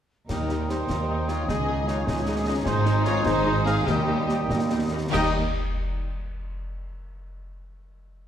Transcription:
0.29 0.82 D#2 soft
0.29 1.50 D#3 soft
0.29 2.62 D#3 soft
0.29 1.45 G3 soft
0.29 0.38 G3 soft
0.29 1.45 A#3 soft
0.29 0.67 D#4 soft
0.29 0.38 D#4 soft
0.29 2.63 D#4 soft
0.29 0.71 A#4 soft
0.29 0.67 A#4 soft
0.29 1.51 G5 soft
0.29 2.62 D#6 soft
0.29 concert bass drum medium
0.29 snare medium
0.29 crash soft
0.40 1.50 G3 soft
0.49 0.58 G3 soft
0.49 1.77 D#4 soft
0.49 0.58 D#4 soft
0.49 snare soft
0.60 0.77 D#5 soft
0.69 0.78 G3 soft
0.69 1.27 D#4 soft
0.69 0.78 D#4 soft
0.69 1.28 G4 soft
0.69 1.28 C5 soft
0.69 1.30 C5 medium
0.69 snare soft
0.79 1.18 D#5 soft
0.89 1.42 D#2 soft
0.89 0.98 G3 soft
0.89 0.98 D#4 soft
0.89 1.08 D#6 soft
0.89 concert bass drum medium
0.89 snare medium
0.99 1.50 G5 soft
1.09 1.17 G3 soft
1.09 1.18 D#4 soft
1.09 2.16 D#6 soft
1.19 1.37 D#5 soft
1.28 1.37 G3 soft
1.28 1.37 D#4 soft
1.28 1.49 F4 soft
1.28 1.50 G4 soft
1.28 1.50 C#5 medium
1.28 1.48 C#5 soft
1.28 snare soft
1.38 1.87 D#5 soft
1.48 2.00 C#2 medium
1.48 2.01 C#2 medium
1.48 2.68 C#3 soft
1.48 1.57 G#3 soft
1.48 3.89 G#3 soft
1.48 2.65 C#4 soft
1.48 1.57 D#4 soft
1.48 1.88 G#4 soft
1.48 1.88 D#5 medium
1.48 3.88 G#5 soft
1.48 concert bass drum medium
1.48 snare medium
1.59 2.68 C#4 soft
1.68 2.86 G#3 soft
1.68 1.77 G#3 soft
1.68 1.77 D#4 soft
1.78 2.56 D#4 soft
1.88 1.96 G#3 soft
1.88 1.96 D#4 soft
1.88 2.08 F4 medium
1.88 2.09 C#5 medium
1.88 2.08 C#5 medium
1.88 2.07 D#5 soft
1.88 snare soft
1.98 2.36 G#4 soft
2.07 2.59 C#2 medium
2.07 2.60 C#2 medium
2.07 2.16 G#3 soft
2.07 2.65 C#4 medium
2.07 2.16 D#4 soft
2.07 2.66 G#4 medium
2.07 2.26 D#5 soft
2.07 concert bass drum medium
2.07 snare medium
2.18 3.35 D#6 soft
2.27 2.35 G#3 medium
2.27 2.35 D#4 soft
2.27 2.46 D#5 soft
2.37 3.16 G#4 soft
2.46 2.54 G#3 medium
2.46 2.54 D#4 medium
2.46 3.05 D#5 soft
2.57 2.96 D#4 medium
2.66 3.19 G#1 medium
2.66 3.19 G#2 medium
2.66 3.89 G#2 medium
2.66 4.89 D#3 medium
2.66 2.74 G#3 medium
2.66 3.87 C4 medium
2.66 4.88 D#4 medium
2.66 2.74 D#4 medium
2.66 3.06 D#4 medium
2.66 4.89 D#4 medium
2.66 3.05 C5 medium
2.66 4.89 D#6 medium
2.66 concert bass drum medium
2.66 snare medium
2.77 3.86 D#3 soft
2.85 2.93 G#3 medium
2.85 2.94 D#4 medium
2.85 snare soft
2.97 3.76 D#4 medium
3.05 3.13 G#3 medium
3.05 3.13 D#4 medium
3.05 3.26 F4 medium
3.05 3.27 C#5 loud
3.05 3.26 C#5 medium
3.05 3.25 D#5 medium
3.05 snare soft
3.17 3.55 G#4 medium
3.25 3.80 G#1 medium
3.25 3.80 G#2 medium
3.25 3.33 G#3 medium
3.25 3.33 D#4 medium
3.25 3.66 D#4 medium
3.25 3.66 C5 loud
3.25 3.66 C5 medium
3.25 3.45 D#5 medium
3.25 concert bass drum medium
3.25 snare medium
3.36 4.49 D#6 medium
3.45 3.53 G#3 medium
3.45 3.54 D#4 medium
3.45 3.66 D#5 medium
3.57 3.89 G#4 medium
3.66 3.74 G#3 medium
3.66 3.74 D#4 medium
3.66 3.87 G#4 medium
3.66 4.18 D#5 medium
3.66 3.76 F5 medium
3.66 3.87 F5 medium
3.66 snare medium
3.77 4.07 D#4 soft
3.86 4.42 D#2 medium
3.86 4.43 D#2 medium
3.86 5.08 D#3 medium
3.86 3.95 G3 medium
3.86 4.91 G3 medium
3.86 4.93 A#3 medium
3.86 3.95 D#4 medium
3.86 4.50 G4 medium
3.86 4.49 D#5 medium
3.86 4.50 D#5 medium
3.86 4.92 G5 medium
3.86 concert bass drum medium
3.86 snare medium
3.98 5.11 G3 soft
4.08 4.16 G3 soft
4.08 4.16 D#4 soft
4.08 5.12 D#4 soft
4.19 4.38 D#5 soft
4.29 4.37 G3 medium
4.29 4.37 D#4 soft
4.29 4.91 G4 soft
4.29 snare soft
4.40 4.80 D#5 soft
4.50 5.06 D#2 medium
4.50 4.58 G3 soft
4.50 4.58 D#4 soft
4.50 4.70 D#6 soft
4.50 concert bass drum medium
4.50 snare medium
4.61 6.42 G5 soft
4.70 4.78 G3 soft
4.70 4.78 D#4 soft
4.70 6.42 D#6 soft
4.81 5.02 D#5 soft
4.92 5.00 G3 soft
4.92 5.00 D#4 soft
4.92 6.42 G4 soft
5.03 5.12 D#5 soft
5.09 5.37 D#3 medium
5.09 5.37 G3 medium
5.13 5.37 D#2 medium
5.13 5.38 D#2 medium
5.13 5.31 D#3 medium
5.13 5.37 G3 medium
5.13 5.31 G3 medium
5.13 5.32 A#3 medium
5.13 5.37 D#4 medium
5.13 5.32 D#4 medium
5.13 5.37 D#4 medium
5.13 5.37 G4 medium
5.13 5.31 D#5 loud
5.13 5.38 D#5 medium
5.13 5.31 G5 medium
5.13 5.38 D#6 medium
5.13 concert bass drum medium
5.13 snare medium
5.13 crash medium

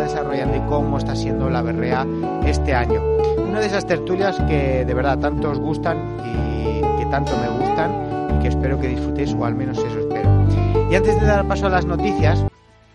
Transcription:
0.00 0.28 A1 medium
0.00 0.47 D2 medium
0.00 0.47 D3 medium
0.00 0.48 A3 soft
0.00 0.46 F#4 medium
0.30 2.25 C#4 medium
0.45 1.44 A1 medium
0.45 1.45 A2 medium
0.45 0.77 A3 medium
0.79 1.27 A3 soft
0.96 1.93 E3 medium
1.29 1.75 A3 soft
1.44 2.23 E2 medium
1.44 2.40 E2 medium
1.76 2.41 A3 soft
1.92 2.41 E3 medium
1.92 2.23 E4 soft
1.92 1.95 A4 loud
2.23 2.41 C#4 soft
2.23 2.89 F#4 medium
2.42 3.41 D2 medium
2.42 4.39 D2 medium
2.42 2.72 D4 medium
2.73 2.91 F4 medium
2.90 3.19 A4 medium
2.94 3.91 D3 medium
3.19 3.31 G#4 medium
3.37 4.20 A1 medium
3.37 3.54 F4 medium
3.44 3.92 A2 medium
3.54 4.03 F#4 medium
3.91 4.88 D3 medium
4.03 4.19 E4 medium
4.12 4.21 F4 medium
4.21 5.19 F#4 medium
4.39 5.38 D2 loud
4.39 6.36 D2 medium
4.39 5.85 D4 soft
4.88 5.87 D3 medium
5.23 6.18 A4 soft
5.37 6.17 A1 medium
5.37 5.86 A2 medium
5.85 6.84 D3 medium
5.85 6.17 F4 medium
6.18 6.65 F#4 medium
6.34 7.33 D2 medium
6.34 8.27 D2 medium
6.34 7.16 D4 soft
6.65 6.82 A4 medium
6.83 7.80 D3 medium
6.83 7.32 G#4 medium
7.17 7.26 B3 soft
7.26 7.81 D4 soft
7.32 8.12 A1 medium
7.32 7.82 A2 medium
7.32 7.60 F#4 loud
7.60 8.11 G#4 medium
7.82 8.77 D3 medium
7.82 8.29 D4 soft
8.11 9.76 F#4 medium
8.29 10.24 D2 medium
8.29 9.27 D2 medium
8.29 8.60 D4 soft
8.60 10.25 D4 soft
8.78 9.74 D3 medium
9.27 10.06 A1 medium
9.27 9.76 A2 medium
9.76 10.73 D3 medium
9.76 9.93 A4 medium
10.11 10.45 G4 medium
10.24 11.22 G1 medium
10.24 12.18 G2 medium
10.24 10.57 D4 soft
10.46 10.73 E4 medium
10.57 10.75 F4 medium
10.74 11.21 D3 medium
10.74 11.06 A4 loud
11.08 11.23 G#4 medium
11.22 12.01 D2 medium
11.22 11.71 D3 medium
11.22 11.98 G4 medium
11.54 11.72 D4 soft
11.72 12.48 D3 medium
11.72 12.22 D4 soft
11.99 12.48 G4 medium
12.19 12.48 G1 medium
12.19 12.48 G2 medium
12.19 12.48 D4 medium

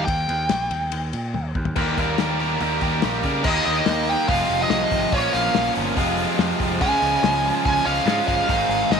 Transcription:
0.05 0.27 D#2 medium
0.05 1.50 G5 medium
0.05 kick loud
0.05 ride medium
0.28 0.49 D#2 medium
0.28 ride medium
0.49 0.70 A#1 loud
0.49 snare loud
0.49 ride medium
0.71 0.91 D#2 medium
0.71 ride medium
0.92 1.12 D#2 medium
0.92 ride medium
1.13 1.33 A#2 medium
1.13 ride medium
1.34 1.54 D#2 medium
1.34 high tom medium
1.55 1.75 D#2 medium
1.55 kick medium
1.65 floor tom medium
1.76 1.95 D#2 medium
1.76 1.96 D#3 loud
1.76 1.97 G3 medium
1.76 1.97 A#3 medium
1.76 1.97 G4 loud
1.76 1.98 A#4 loud
1.76 kick loud
1.76 crash loud
1.97 2.16 D#2 medium
1.97 2.18 D#3 medium
1.97 2.19 G3 medium
1.97 2.18 A#3 medium
1.97 2.19 G4 medium
1.97 2.20 A#4 medium
1.97 kick medium
1.97 open hi-hat medium
2.18 2.56 D#2 medium
2.18 2.39 D#3 medium
2.18 2.39 G3 medium
2.18 2.39 A#3 medium
2.18 2.40 G4 medium
2.18 2.40 A#4 medium
2.18 snare loud
2.18 open hi-hat medium
2.40 2.60 D#3 medium
2.40 2.61 G3 medium
2.40 2.60 A#3 medium
2.40 2.61 G4 medium
2.40 2.62 A#4 loud
2.40 open hi-hat medium
2.61 2.80 D#2 medium
2.61 2.81 D#3 loud
2.61 2.82 G3 loud
2.61 2.82 A#3 medium
2.61 2.82 G4 loud
2.61 2.83 A#4 loud
2.61 open hi-hat medium
2.81 3.01 D#2 medium
2.81 3.03 D#3 medium
2.81 3.03 G3 medium
2.81 3.03 A#3 medium
2.81 3.04 G4 medium
2.81 3.04 A#4 loud
2.81 kick medium
2.81 open hi-hat medium
3.02 3.22 A#1 loud
3.02 3.23 D#3 medium
3.02 3.24 G3 loud
3.02 3.24 A#3 medium
3.02 3.24 G4 loud
3.02 3.25 A#4 loud
3.02 snare loud
3.02 open hi-hat medium
3.23 3.43 C#3 medium
3.23 3.44 D#3 medium
3.23 3.44 G3 medium
3.23 3.44 A#3 medium
3.23 3.44 G4 medium
3.23 3.45 A#4 medium
3.23 kick medium
3.23 open hi-hat medium
3.44 3.59 D#2 medium
3.44 4.28 D#3 medium
3.44 4.29 A#3 loud
3.44 4.29 D#4 loud
3.44 4.29 G4 loud
3.44 3.65 D#5 medium
3.44 kick loud
3.44 crash loud
3.65 3.80 D#2 medium
3.65 4.09 D#5 loud
3.65 open hi-hat medium
3.86 4.14 D#2 loud
3.86 snare loud
3.86 open hi-hat medium
4.07 4.28 G5 loud
4.07 open hi-hat medium
4.28 4.42 F1 loud
4.28 5.12 F2 loud
4.28 5.12 C3 loud
4.28 5.14 F3 loud
4.28 5.12 G#3 loud
4.28 5.13 C4 loud
4.28 5.15 F4 loud
4.28 4.61 F5 medium
4.28 kick loud
4.28 open hi-hat medium
4.50 4.64 F1 medium
4.50 open hi-hat medium
4.62 4.69 D#5 medium
4.70 4.84 C2 loud
4.70 5.13 D#5 loud
4.70 snare loud
4.70 open hi-hat medium
4.91 5.05 G#1 medium
4.91 kick medium
4.91 open hi-hat medium
5.12 5.26 A#1 loud
5.12 5.96 A#2 medium
5.12 5.97 F3 loud
5.12 5.97 A#3 medium
5.12 5.97 C#4 loud
5.12 5.98 F4 loud
5.12 5.35 C#5 medium
5.12 kick loud
5.12 open hi-hat medium
5.33 5.48 A#1 loud
5.33 5.73 F5 medium
5.33 open hi-hat medium
5.54 5.69 A#1 medium
5.54 snare loud
5.54 open hi-hat medium
5.75 5.90 G1 loud
5.75 open hi-hat medium
5.97 6.24 F1 loud
5.97 6.79 F2 loud
5.97 6.80 C3 loud
5.97 6.80 F3 loud
5.97 6.82 G#3 medium
5.97 6.80 C4 loud
5.97 6.80 F4 loud
5.97 kick loud
5.97 open hi-hat medium
6.18 open hi-hat medium
6.39 6.52 F2 loud
6.39 snare loud
6.39 open hi-hat medium
6.60 6.83 F1 medium
6.60 kick medium
6.60 open hi-hat medium
6.81 6.95 C#2 loud
6.81 7.84 C#3 medium
6.81 7.85 F3 loud
6.81 7.85 G#3 loud
6.81 7.85 C#4 loud
6.81 7.84 F4 loud
6.81 7.64 G#5 loud
6.81 kick loud
6.81 open hi-hat medium
7.02 7.16 C#2 loud
7.02 open hi-hat medium
7.23 7.50 C#2 medium
7.23 snare loud
7.23 open hi-hat medium
7.45 open hi-hat medium
7.65 7.79 C#2 loud
7.65 7.86 G#5 loud
7.65 kick loud
7.65 open hi-hat loud
7.85 7.99 C#2 loud
7.85 8.05 C#3 medium
7.85 8.05 F3 medium
7.85 8.06 G#3 medium
7.85 8.06 C#4 medium
7.85 8.05 F4 medium
7.85 8.26 F5 loud
7.85 open hi-hat medium
8.06 8.19 G#2 loud
8.06 8.47 C#3 medium
8.06 8.47 F3 medium
8.06 8.47 G#3 medium
8.06 8.48 C#4 medium
8.06 8.48 F4 medium
8.06 snare loud
8.06 open hi-hat medium
8.28 8.41 G1 medium
8.28 8.92 F5 loud
8.28 kick medium
8.28 open hi-hat medium
8.48 8.62 G#1 loud
8.48 8.99 G#2 medium
8.48 8.99 D#3 medium
8.48 8.99 G#3 loud
8.48 8.99 C4 loud
8.48 8.99 D#4 loud
8.48 8.99 G#4 loud
8.48 kick loud
8.48 open hi-hat medium
8.69 8.83 G#1 medium
8.69 open hi-hat medium
8.90 8.99 G#1 medium
8.90 8.99 D#5 medium
8.90 snare loud
8.90 open hi-hat medium

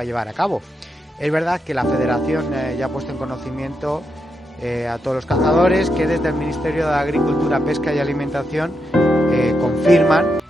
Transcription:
1.82 5.36 D#2 soft
1.82 5.36 D#3 soft
1.82 5.37 D4 soft
1.82 5.37 G4 soft
5.30 8.92 C#2 soft
5.30 8.93 C#3 soft
5.35 8.94 A#3 soft
5.35 7.13 B3 soft
5.35 8.96 D#4 soft
5.42 7.14 F4 soft
7.14 8.92 D#3 soft
7.14 8.95 B3 soft
7.14 8.95 C#4 soft
7.14 8.93 F4 soft
7.14 8.95 G4 soft
8.94 10.40 D#2 soft
8.94 10.40 D#3 soft
8.94 10.40 G3 soft
8.94 9.85 F4 soft
8.94 9.86 G4 medium
8.94 9.81 C5 medium
9.85 10.40 F4 medium
9.85 10.40 G4 medium
9.85 10.40 D5 medium

